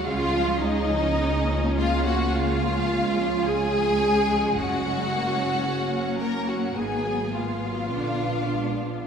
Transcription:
<<
  \new Staff \with { instrumentName = "Violin section" } { \time 4/4 \key des \mixolydian \tempo 4 = 53 f''8 ees''4 f''16 ges''16 f''4 aes''4 | ges''4. bes''16 ges''16 aes''8 f''4. | }
  \new Staff \with { instrumentName = "Violin section" } { \time 4/4 \key des \mixolydian f'8 ees'4 f'16 ges'16 f'4 aes'4 | ges'4. bes'16 ges'16 aes'8 f'4. | }
  \new Staff \with { instrumentName = "Cello section" } { \time 4/4 \key des \mixolydian aes4 bes2 aes4~ | aes4 bes2 d'4 | }
  \new Staff \with { instrumentName = "Viola section" } { \clef bass \time 4/4 \key des \mixolydian << { des'1 | des'2 ces'2 | } \\ { des16 f16 aes16 f16 des16 f16 aes16 f16 des16 f16 aes16 f16 des16 f16 aes16 f16 | des16 ges16 bes16 ges16 des16 ges16 bes16 ges16 ees16 ges16 aes16 ges16 d16 f16 aes16 f16 | } >> }
  \new Staff \with { instrumentName = "Double bass section" } { \clef bass \time 4/4 \key des \mixolydian des,1 | ges,,2 aes,,4 bes,,4 | }
>>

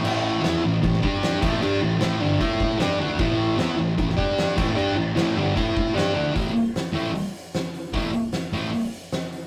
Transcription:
<<
  \new Staff \with { instrumentName = "Distorted electric guitar" } { \clef bass \time 4/4 \key g \lydian \tempo 4 = 152 <a, e a>4 <e b e'>8 <a, e>8 <a, e>8 <g d' g'>4 <a, e a>8 | <g d' g'>8 <a, e>8 <a, e a>8 <g, d g>8 <a e' a'>4 <g d' g'>8 <d a d'>8 | <a, e a>4 <e b e'>8 <a, e>8 <a, e>8 <g d' g'>4 <a, e a>8 | <g d' g'>8 <a, e>8 <a, e a>8 <g, d g>8 <a e' a'>4 <g d' g'>8 <d a d'>8 |
<a, e a>8 r4 <a, e a>8 r2 | <a, e a>8 r4 <a, e a>8 r2 | }
  \new DrumStaff \with { instrumentName = "Drums" } \drummode { \time 4/4 cymc4 <cymc sn>4 <cymc bd>16 sn16 bd8 <cymc sn>8 <cymc bd>8 | cymc4 <cymc sn>4 <cymc bd>8 bd8 <cymc sn>4 | <cymc bd>4 <cymc sn>4 <cymc bd>16 sn16 bd8 <cymc sn>8 <cymc bd>8 | cymc4 <cymc sn>4 <cymc bd>8 bd8 <cymc sn>4 |
<hho bd>8 hho8 <hho sn>8 hho8 hho8 hho8 <hho sn>8 hho8 | <hho bd>8 hho8 <hho sn>8 hho8 hho8 hho8 <hho sn>8 hho8 | }
>>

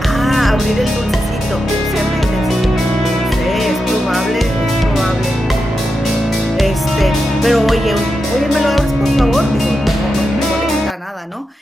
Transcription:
<<
  \new Staff \with { instrumentName = "Felt piano" } { \time 4/4 \key cis \minor \tempo 4 = 110 dis''4 r4 e''8 cis''8 cis''4 | cis''8 dis''4 r4. b'4 | cis''4 r4 e''8 cis''8 cis''4 | dis''8 e'''4 r4. cis''4 |
dis''4 r4 e''8 cis''8 cis''4 | }
  \new Staff \with { instrumentName = "Cello" } { \time 4/4 \key cis \minor cis'4 gis4. r8 gis'8 e'8 | dis'8 fis'8 e'4 dis'4. dis'8 | e'4 b4. r4. | dis'4. cis'8 e'4 r8 dis'8 |
cis'4 a4 gis4 e'8 dis'8 | }
  \new Staff \with { instrumentName = "Pedal steel guitar" } { \time 4/4 \key cis \minor <dis b>1 | <fis b fis'>1 | <cis a>1 | <e cis'>1~ |
<e cis'>1 | }
  \new Staff \with { instrumentName = "Clean electric guitar" } { \clef bass \time 4/4 \key cis \minor <cis, gis, cis gis>8 dis'8 gis8 dis'8 gis8 cis8 gis,8 gis8 | b,8 b'8 fis'8 b'8 fis'8 dis'8 b8 fis'8 | a,8 a'8 e'8 a'8 e'8 cis'8 a8 e'8 | cis,8 dis'8 gis4 gis8 cis8 gis,4 |
cis,8 dis'4 dis'8 gis8 cis8 gis,8 gis8 | }
  \new Staff \with { instrumentName = "Fingered electric bass" } { \clef bass \time 4/4 \key cis \minor cis,,1 | b,,1 | a,,1 | cis,1 |
cis,1 | }
  \new DrumStaff \with { instrumentName = "Drums" } \drummode { \time 4/4 <hh bd>8 hh16 bd16 hh8 hh8 <hh bd ss>8 hh8 hh8 hh8 | <hh bd>8 hh16 bd16 hh8 hh8 <hh bd ss>8 hh8 hh8 hh8 | <hh bd>8 hh16 bd16 hh8 hh8 <hh bd ss>8 hh8 hh8 hh8 | <hh bd>8 hh16 bd16 hh8 hh8 <hh bd ss>8 hh8 hh8 hh8 |
<hh bd>8 hh16 bd16 hh8 hh8 <hh bd sn>8 hh8 hh8 hh8 | }
>>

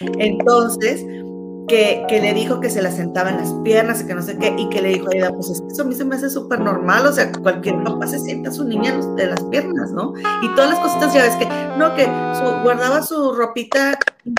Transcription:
<<
  \new Staff \with { instrumentName = "Tine electric piano" } { \time 6/8 \key fis \major \tempo 4. = 55 << { r2 r16 <ais' dis''>16 <ais' eis''>16 <cis'' fis''>16~ | <cis'' fis''>16 r2 r8. | r2. | r2. |
r2. | r2. | } \\ { <fis cis' eis' gis' ais'>2. | <f c' e' g' gis' a'>4. <e b dis' fis' gis'>4. | <fis cis' eis' gis' ais'>2. | <f c' e' g' a'>4. <e b dis' fis' gis'>4. |
<fis cis' eis' gis' ais'>2. | <f c' g' a' e''>4. <e b dis' fis' gis'>4. | } >> }
  \new Staff \with { instrumentName = "Tenor saxophone" } { \time 6/8 \key fis \major r2. | r2. | r2. | r2. |
r2 gis'16 fis'16 eis'8~ | eis'8. d'16 c'8 b4 r8 | }
>>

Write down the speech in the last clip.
Entonces, que, le dijo que se la sentaba en las piernas y que no sé qué, y que le dijo a ella, pues eso a mí se me hace súper normal, o sea, cualquier papá se sienta a su niña en, las piernas, ¿no? Y todas las cositas, ya ves que, no, que su, guardaba su ropita